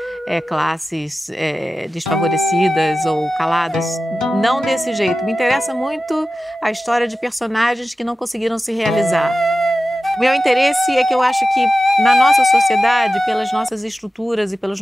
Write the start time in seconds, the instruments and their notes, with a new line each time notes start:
Already playing: shakuhachi B4
2.06 koto G3, shakuhachi G5
3.02 shakuhachi F#5
3.68 shakuhachi F#5
3.72 koto E3, shakuhachi E5
4.21 koto B3
4.63 koto E4
5.07 koto F#4
5.50 koto B4
8.85 koto E3
8.91 shakuhachi E5
10.03 shakuhachi G5
10.14 shakuhachi F#5
11.20 shakuhachi B5
11.30 shakuhachi G5
13.14 shakuhachi F#5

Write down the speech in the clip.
é, classes é, desfavorecidas ou caladas. Não desse jeito. Me interessa muito a história de personagens que não conseguiram se realizar. Meu interesse é que eu acho que na nossa sociedade, pelas nossas estruturas e pelos